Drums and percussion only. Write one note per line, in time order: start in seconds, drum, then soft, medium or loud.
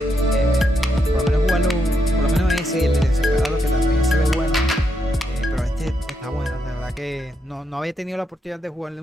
0.10 shaker soft
0.18 cabasa medium
0.32 shaker medium
0.54 shaker soft
0.61 kick loud
0.61 cabasa medium
0.61 claves medium
0.76 shaker medium
0.83 finger snap loud
0.98 kick loud
0.98 shaker soft
1.05 cabasa medium
1.19 shaker medium
1.27 kick loud
1.49 cabasa medium
1.49 claves medium
1.63 shaker medium
1.70 finger snap loud
1.85 shaker soft
1.92 cabasa medium
2.07 shaker medium
2.29 shaker soft
2.36 kick loud
2.36 cabasa medium
2.50 claves medium
2.50 shaker medium
2.58 finger snap loud
2.72 shaker soft
2.80 cabasa medium
2.94 shaker medium
3.02 kick loud
3.16 shaker soft
3.24 cabasa medium
3.24 claves medium
3.38 kick medium
3.38 shaker medium
3.45 finger snap loud
3.59 shaker soft
3.67 cabasa medium
3.82 shaker medium
4.04 shaker soft
4.11 cabasa medium
4.11 claves medium
4.26 shaker medium
4.33 finger snap loud
4.48 shaker soft
4.55 clap medium
4.55 cabasa medium
4.70 clap loud
4.70 claves medium
4.70 shaker medium
4.78 kick loud
5.14 kick medium
5.14 shaker medium
5.21 finger snap loud
5.36 shaker soft
5.43 claves medium
5.58 kick loud
5.58 shaker medium
5.80 shaker soft
5.87 kick loud
6.02 shaker medium
6.09 finger snap medium
6.23 shaker soft
6.46 claves medium
6.46 shaker medium
6.89 kick medium
6.89 shaker medium
6.97 finger snap medium
7.12 shaker soft
7.19 claves soft
7.33 kick loud
7.33 shaker medium
7.55 shaker soft
7.62 kick loud
7.77 shaker medium
7.84 finger snap loud
7.99 kick medium
7.99 shaker soft
8.20 claves medium
8.20 shaker medium